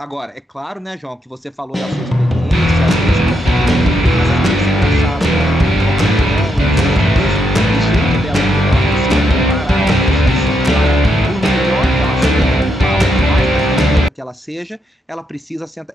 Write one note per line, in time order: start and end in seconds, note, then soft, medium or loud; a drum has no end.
1.74 snare medium
1.92 high tom medium
2.11 mid tom medium
2.31 floor tom loud
2.51 2.87 E1 medium
2.51 2.89 E2 medium
2.51 2.91 B2 loud
2.51 2.91 E3 loud
2.51 kick loud
2.51 crash medium
2.70 crash medium
2.88 3.08 G1 medium
2.88 3.08 G2 medium
2.88 3.08 D3 loud
2.88 3.09 G3 loud
2.88 snare loud
2.88 clap medium
2.88 crash medium
3.00 snare soft
3.08 3.28 E1 loud
3.08 3.26 E2 medium
3.08 3.28 B2 loud
3.08 3.28 E3 loud
3.08 kick loud
3.08 crash medium
3.27 muted overdriven electric guitar stroke medium
3.27 muted picked electric bass stroke soft
3.27 crash medium
3.46 3.66 B1 loud
3.46 3.64 B2 loud
3.46 3.66 F#3 medium
3.46 3.67 B3 loud
3.46 kick loud
3.46 crash medium
3.65 3.86 E1 loud
3.65 3.85 E2 medium
3.65 3.85 B2 loud
3.65 3.86 E3 loud
3.65 snare loud
3.65 clap medium
3.65 crash medium
3.85 4.04 G1 loud
3.85 4.04 G2 medium
3.85 4.04 D3 medium
3.85 4.06 G3 loud
3.85 kick loud
3.85 crash medium
4.04 4.42 E1 medium
4.04 4.44 E2 loud
4.04 4.44 B2 loud
4.04 4.45 E3 loud
4.04 kick loud
4.04 crash medium
4.25 crash medium
4.43 4.80 G1 medium
4.43 4.83 G2 loud
4.43 4.82 D3 loud
4.43 snare loud
4.43 clap medium
4.43 crash medium
4.47 4.83 G3 loud
4.54 snare soft
4.64 crash medium
4.82 5.01 D2 loud
4.82 5.02 D3 medium
4.82 5.03 A3 loud
4.82 5.03 D4 loud
4.82 kick loud
4.82 crash medium
5.01 muted picked electric bass stroke soft
5.01 muted overdriven electric guitar stroke medium
5.01 crash medium
5.21 5.59 E1 loud
5.21 5.62 E2 medium
5.21 snare loud
5.21 clap medium
5.21 crash medium
5.25 5.62 B2 loud
5.25 5.63 E3 loud
5.41 crash medium
5.60 5.97 G1 medium
5.60 6.00 G2 loud
5.60 6.01 D3 medium
5.60 kick loud
5.60 crash medium
5.64 6.01 G3 loud
5.80 crash medium
5.98 6.17 A1 loud
5.98 6.20 A2 loud
5.98 snare loud
5.98 clap loud
5.98 crash medium
6.02 6.20 E3 loud
6.02 6.21 A3 loud
6.10 snare soft
6.18 6.38 G1 loud
6.18 6.38 G2 loud
6.18 6.39 D3 loud
6.18 6.39 G3 loud
6.18 kick loud
6.18 crash medium
6.38 muted overdriven electric guitar stroke medium
6.38 crash medium
6.57 6.76 D2 loud
6.57 6.78 D3 loud
6.57 6.78 A3 loud
6.57 6.79 D4 loud
6.57 kick loud
6.57 crash medium
6.77 6.96 G1 loud
6.77 6.98 G2 loud
6.77 snare loud
6.77 clap loud
6.77 crash medium
6.81 6.97 D3 loud
6.81 6.98 G3 loud
6.96 7.16 A1 loud
6.96 7.16 A2 medium
6.96 7.17 E3 loud
6.96 7.17 A3 loud
6.96 kick loud
6.96 crash medium
7.16 7.53 G1 medium
7.16 7.56 G2 loud
7.16 7.56 D3 loud
7.16 7.57 G3 loud
7.16 kick loud
7.16 crash medium
7.35 crash medium
7.55 7.92 A1 loud
7.55 7.95 A2 loud
7.55 7.95 E3 loud
7.55 7.96 A3 loud
7.55 snare loud
7.55 clap loud
7.55 crash medium
7.75 crash medium
7.94 8.12 E1 medium
7.94 8.14 E2 medium
7.94 8.14 B2 loud
7.94 8.15 E3 loud
7.94 kick loud
7.94 crash medium
8.12 muted picked electric bass stroke soft
8.12 muted overdriven electric guitar stroke medium
8.12 crash medium
8.33 8.69 G1 loud
8.33 8.73 G2 medium
8.33 8.73 D3 loud
8.33 8.73 G3 loud
8.33 snare loud
8.33 clap loud
8.33 crash medium
8.54 crash medium
8.73 9.09 C2 medium
8.73 9.12 C3 medium
8.73 9.12 G3 loud
8.73 9.13 C4 loud
8.73 kick loud
8.73 crash medium
8.92 crash medium
9.11 9.30 D2 medium
9.11 9.30 D3 loud
9.11 9.31 A3 loud
9.11 9.31 D4 loud
9.11 snare loud
9.11 clap medium
9.11 crash medium
9.31 9.49 C2 loud
9.31 9.50 C3 medium
9.31 9.50 G3 loud
9.31 9.50 C4 loud
9.31 kick loud
9.31 crash medium
9.50 muted overdriven electric guitar stroke medium
9.50 crash medium
9.69 9.87 G2 loud
9.69 9.87 G3 loud
9.69 9.89 D4 loud
9.69 9.90 G4 loud
9.69 kick loud
9.69 crash medium
9.88 10.07 C2 loud
9.88 10.08 C3 medium
9.88 10.08 G3 medium
9.88 10.09 C4 loud
9.88 snare loud
9.88 clap medium
9.88 crash medium
10.08 10.26 D2 loud
10.08 10.25 D3 medium
10.08 10.27 A3 loud
10.08 10.27 D4 loud
10.08 kick loud
10.08 crash medium
10.26 10.64 C2 medium
10.26 10.65 C3 medium
10.26 10.66 G3 loud
10.26 10.66 C4 loud
10.26 kick loud
10.26 crash medium
10.47 crash medium
10.65 11.04 D2 medium
10.65 11.04 D3 medium
10.65 11.04 A3 loud
10.65 11.05 D4 loud
10.65 snare loud
10.65 clap loud
10.65 crash medium
10.86 crash medium
11.04 11.23 A1 loud
11.04 11.24 A2 loud
11.04 11.25 E3 loud
11.04 11.24 A3 loud
11.04 kick loud
11.04 crash medium
11.25 muted overdriven electric guitar stroke medium
11.25 crash medium
11.43 11.81 C3 medium
11.43 11.82 G3 medium
11.43 11.81 C4 loud
11.43 snare loud
11.43 clap loud
11.43 crash medium
11.47 11.82 C2 loud
11.65 crash medium
11.82 12.20 C2 loud
11.82 12.21 C3 medium
11.82 12.21 G3 loud
11.82 12.21 C4 loud
11.82 kick loud
11.82 crash medium
12.04 crash medium
12.22 12.41 D2 loud
12.22 12.38 D3 loud
12.22 12.39 A3 loud
12.22 12.40 D4 loud
12.22 snare loud
12.22 clap loud
12.22 crash medium
12.34 snare soft
12.38 12.60 C2 loud
12.38 12.59 C3 loud
12.38 12.59 G3 loud
12.38 12.60 C4 medium
12.38 kick loud
12.42 crash medium
12.61 muted overdriven electric guitar stroke medium
12.61 muted picked electric bass stroke soft
12.61 crash medium
12.80 12.99 G2 loud
12.80 12.99 G3 loud
12.80 12.99 D4 loud
12.80 13.00 G4 loud
12.80 kick loud
12.80 crash medium
12.99 13.18 C2 loud
12.99 13.18 C3 medium
12.99 13.19 G3 loud
12.99 13.19 C4 loud
12.99 snare loud
12.99 clap loud
12.99 crash medium
13.19 13.37 D2 loud
13.19 13.37 D3 medium
13.19 13.38 A3 medium
13.19 13.39 D4 loud
13.19 kick loud
13.19 crash medium
13.37 13.74 C2 medium
13.37 13.76 C3 medium
13.37 13.76 G3 loud
13.37 13.77 C4 loud
13.37 kick loud
13.37 crash medium
13.59 crash medium
13.76 13.95 D2 medium
13.76 13.94 D3 loud
13.76 13.95 A3 loud
13.76 13.96 D4 loud
13.76 snare loud
13.76 clap loud
13.76 crash medium
13.96 14.08 D2 medium
13.96 14.08 D3 medium
13.96 14.08 A3 medium
13.96 14.08 D4 loud
13.96 kick loud
13.96 crash medium